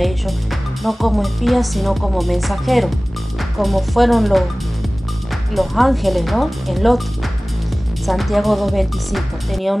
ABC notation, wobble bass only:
X:1
M:4/4
L:1/16
Q:"Swing 16ths" 1/4=125
K:Am
V:1 name="Wobble bass" clef=bass
A,,,2 A,,,2 C,,2 z2 G,,,2 A,,,2 A,,,4 | A,,,2 A,,,3 C,,4 A,,,4 A,,, A,,,2 | A,,,2 A,,,2 C,,2 A,,,3 A,,,2 A,,,4 G,,, | A,,,2 A,,,3 C,,4 A,,,4 A,,, A,,,2 |
A,,,2 A,,,2 C,,2 C,,2 A,,,4 C,, A,,, A,,,2 |]